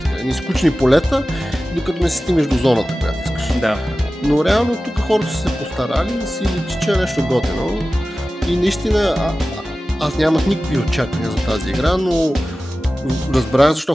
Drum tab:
HH |xxxxxxxxxxxxxxx-|xxxxxxxxxxxxxxx-|xxxxxxxxxxxxxxx-|xxxxxxxxxxxxxxx-|
SD |----o-------o---|-o--o-------o---|----o-------o---|-o--o-------o---|
T1 |----------o-----|-----o-o--o----o|----------o-----|-----o-o--o----o|
BD |o---o---o---o---|o---o---o---o---|o---o---o---o---|o---o---o---o---|

HH |xxxxxxxxxxxxxxx-|xxxxxxxxxxxxxxxx|xxoxxxoxxxoxxxox|
SD |----o-------o---|-o--o-------oo-o|----o-------o---|
T1 |----------o-----|-----o-o--o----o|----------o-----|
BD |o---o---o---o---|o---o---o---o---|o---o---o---o---|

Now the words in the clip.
така, скучни полета, докато не си стигнеш до зоната, която искаш. Да. Но реално тук хората са се постарали и си личи, че е нещо готино. И наистина а, а, аз нямах никакви очаквания за тази игра, но разбрах защо